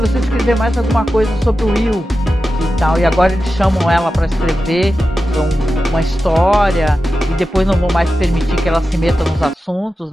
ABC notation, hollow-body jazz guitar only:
X:1
M:4/4
L:1/16
Q:"Swing 16ths" 1/4=176
K:Abmix
V:1 name="Hollow-body jazz guitar"
[DABcf]3 [DABcf]2 [DABcf] z4 [DABcf]4 [EAB_cg]2- | [EAB_cg]3 [EABcg]2 [EABcg] z4 [EABcg]4 [EABcg]2- | [EAB_cg]3 [EABcg]2 [EABcg] z6 z [EABca] [EGBda]2- | [EGBda]3 [EGBdf]2 [EGBdf] z4 [EGBdf]4 [EGBdf]2- |
[EGBdf]3 [EGBdf]2 [EGBdf] z4 [EGBdf]4 [E=GAcf]2- | [E=GAcf]3 [EGAcf]2 [EGAcf] z4 [EGAcf]4 [EGAcf]2- | [E=GAcf]3 [EGAcf]2 [EGAcf] z4 [EGAcf]4 [DABcf]2 |]